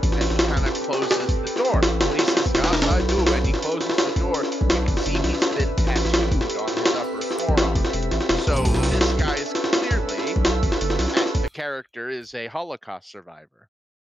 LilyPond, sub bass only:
\new Staff \with { instrumentName = "Sub bass" } { \clef bass \time 4/4 \key b \phrygian \tempo 4 = 167 a,,8. a,,8. e,,16 r2 r16 | r8. a,,8. e,,16 r4 r16 e,,4 | b,,8. b,,8. fis,,16 r2 r16 | r8. b,,8. fis,,16 r16 fis,,8 b,,16 r4 r16 |
a,,8. a,,8. e,,16 r2 r16 | r8. a,,8. e,,16 r16 e,,8 a,,16 r16 e,,16 r16 g,,16 c,16 | b,,8. b,,8. fis,,16 r2 r16 | r8. b,,8. fis,,16 r16 fis,,8 b,,16 r4 r16 | }